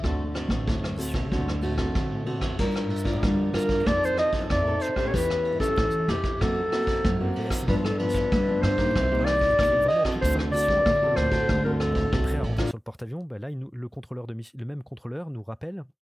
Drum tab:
CC |----------------|x---------------|----------------|----------------|
RD |x-xxx-xxx-xxx-xx|--xxx-xxx-xxx-xx|x-xxx-xxx-xxx-xx|x-xxx-xxx-xxx-xx|
SD |r-rr-r-r-r-rr--r|-r--r-r-r-r-r--r|-r--r-r-r-r-r--r|-r--r-r-r-r-r--r|
BD |o--oo--oo--oo--o|o--oo--oo--oo--o|o--oo--oo--oo--o|o--oo--oo--oo--o|

CC |----------------|
RD |x-xxx-xxx-xxx-xx|
SD |-r--r-r-r-r-r--r|
BD |o--oo--oo--oo--o|